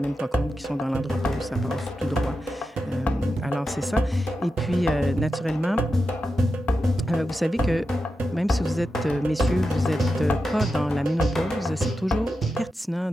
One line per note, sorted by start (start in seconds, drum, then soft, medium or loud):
0.04 djembe slap medium
0.19 cowbell medium
0.34 bombo rim medium
0.34 bombo low medium
0.34 cowbell medium
0.34 high conga medium
0.34 djembe bass medium
0.34 low conga medium
0.50 djembe slap soft
0.50 djembe tone medium
0.64 cowbell medium
0.64 djembe slap medium
0.64 high conga soft
0.80 bombo rim medium
0.80 djembe slap soft
0.80 high conga soft
0.95 cowbell soft
0.95 djembe slap soft
0.95 high conga medium
0.95 low conga medium
1.10 cowbell soft
1.10 djembe tone loud
1.17 djembe tone medium
1.25 bombo rim medium
1.25 bombo low medium
1.25 djembe slap medium
1.25 djembe bass medium
1.33 djembe slap medium
1.40 bombo rim soft
1.40 cowbell soft
1.40 djembe slap soft
1.40 high conga soft
1.40 djembe tone soft
1.55 bombo rim soft
1.55 djembe tone medium
1.55 low conga medium
1.63 djembe tone medium
1.71 bombo rim medium
1.71 cowbell soft
1.71 djembe slap medium
1.71 djembe slap soft
1.71 high conga soft
1.78 djembe slap medium
1.87 djembe slap medium
2.01 bombo rim soft
2.01 cowbell soft
2.01 djembe tone medium
2.08 djembe tone medium
2.16 bombo rim medium
2.16 bombo low medium
2.16 cowbell medium
2.16 djembe slap medium
2.16 high conga medium
2.16 low conga medium
2.16 djembe bass medium
2.23 djembe slap medium
2.32 bombo rim soft
2.32 djembe tone soft
2.47 cowbell soft
2.47 djembe slap medium
2.61 bombo rim medium
2.61 high conga soft
2.76 bombo rim soft
2.76 cowbell soft
2.76 djembe slap medium
2.76 high conga medium
2.76 low conga medium
2.92 cowbell soft
2.92 djembe tone medium
3.07 bombo rim medium
3.07 bombo low medium
3.07 djembe slap medium
3.07 djembe bass medium
3.21 cowbell soft
3.21 djembe tone medium
3.21 djembe bass medium
3.36 djembe slap soft
3.36 high conga medium
3.36 low conga medium
3.52 bombo rim medium
3.52 cowbell medium
3.67 djembe slap medium
3.82 cowbell soft
3.82 djembe tone medium
3.97 bombo rim medium
3.97 bombo low loud
3.97 cowbell medium
3.97 high conga medium
3.97 low conga medium
3.97 djembe bass medium
4.12 bombo rim soft
4.12 djembe tone medium
4.12 djembe bass medium
4.27 cowbell soft
4.27 djembe slap medium
4.42 bombo rim medium
4.42 high conga soft
4.57 bombo rim soft
4.57 cowbell soft
4.57 djembe slap medium
4.57 high conga medium
4.57 low conga medium
4.72 cowbell soft
4.72 djembe tone medium
4.87 bombo rim medium
4.87 bombo low medium
4.87 djembe slap medium
4.87 djembe bass medium
5.02 cowbell soft
5.02 djembe tone medium
5.02 djembe bass medium
5.18 djembe slap soft
5.18 high conga medium
5.18 low conga medium
5.33 bombo rim medium
5.33 cowbell soft
5.49 djembe slap medium
5.63 cowbell medium
5.78 bombo rim medium
5.78 bombo low medium
5.78 cowbell medium
5.78 high conga medium
5.78 low conga medium
5.78 djembe bass medium
5.93 bombo rim soft
5.93 djembe tone medium
5.93 djembe bass medium
6.09 cowbell soft
6.09 djembe slap medium
6.23 bombo rim medium
6.23 high conga soft
6.23 djembe tone medium
6.38 bombo rim soft
6.38 cowbell soft
6.38 high conga medium
6.38 djembe bass medium
6.38 low conga medium
6.54 cowbell soft
6.68 bombo rim medium
6.68 bombo low medium
6.68 djembe slap medium
6.68 djembe tone medium
6.68 djembe bass medium
6.84 cowbell soft
6.84 djembe tone medium
6.84 djembe bass loud
6.98 djembe slap soft
6.98 high conga medium
6.98 low conga medium
7.14 bombo rim medium
7.14 cowbell soft
7.14 djembe tone medium
7.29 djembe slap medium
7.45 cowbell soft
7.59 bombo rim medium
7.59 bombo low medium
7.59 cowbell soft
7.59 djembe tone loud
7.59 high conga medium
7.59 low conga medium
7.59 djembe bass medium
7.74 djembe tone medium
7.74 high conga soft
7.89 cowbell soft
7.89 djembe slap medium
7.89 djembe tone loud
7.89 high conga soft
8.05 bombo rim medium
8.20 cowbell soft
8.20 high conga medium
8.20 djembe tone medium
8.20 low conga medium
8.35 bombo rim soft
8.49 bombo rim medium
8.49 bombo low medium
8.49 djembe slap medium
8.49 djembe tone medium
8.49 djembe bass medium
8.64 cowbell soft
8.64 djembe slap soft
8.64 djembe tone medium
8.64 high conga soft
8.64 djembe tone medium
8.80 low conga soft
8.95 bombo rim medium
8.95 cowbell soft
8.95 djembe slap medium
8.95 low conga soft
9.10 djembe slap medium
9.10 high conga soft
9.25 cowbell medium
9.25 djembe slap soft
9.25 high conga medium
9.40 bombo rim loud
9.40 bombo low loud
9.40 cowbell medium
9.40 high conga medium
9.40 djembe tone loud
9.40 low conga medium
9.40 djembe bass medium
9.40 shekere medium
9.48 djembe slap medium
9.56 djembe tone medium
9.56 djembe bass medium
9.63 djembe slap medium
9.70 cowbell medium
9.70 djembe slap medium
9.70 djembe tone medium
9.78 djembe bass medium
9.85 bombo rim medium
9.85 djembe tone loud
9.85 high conga soft
9.92 djembe slap medium
10.00 bombo rim soft
10.00 cowbell medium
10.00 high conga medium
10.00 djembe bass medium
10.00 low conga medium
10.00 shekere medium
10.07 djembe slap medium
10.15 cowbell medium
10.15 djembe tone medium
10.22 djembe bass medium
10.30 bombo rim loud
10.30 bombo low medium
10.30 djembe slap medium
10.30 djembe bass medium
10.45 cowbell medium
10.45 djembe slap medium
10.45 djembe tone medium
10.45 shekere soft
10.60 djembe slap medium
10.60 high conga medium
10.60 low conga medium
10.60 shekere medium
10.61 djembe slap soft
10.75 bombo rim medium
10.75 cowbell medium
10.75 djembe tone medium
10.90 djembe slap medium
10.90 djembe tone medium
11.06 cowbell medium
11.06 shekere soft
11.20 bombo rim medium
11.20 bombo low medium
11.20 cowbell medium
11.20 high conga medium
11.20 low conga medium
11.20 djembe bass medium
11.20 shekere medium
11.35 djembe slap loud
11.35 djembe tone medium
11.50 cowbell medium
11.50 djembe slap medium
11.65 bombo rim medium
11.65 djembe tone medium
11.65 high conga soft
11.80 bombo rim soft
11.80 cowbell medium
11.80 djembe tone medium
11.80 high conga medium
11.80 low conga medium
11.80 shekere medium
12.11 bombo rim medium
12.11 bombo low medium
12.11 djembe slap medium
12.11 djembe bass medium
12.26 cowbell medium
12.26 djembe tone medium
12.26 shekere soft
12.41 djembe slap soft
12.41 high conga medium
12.41 low conga medium
12.41 shekere medium
12.56 bombo rim medium
12.56 cowbell medium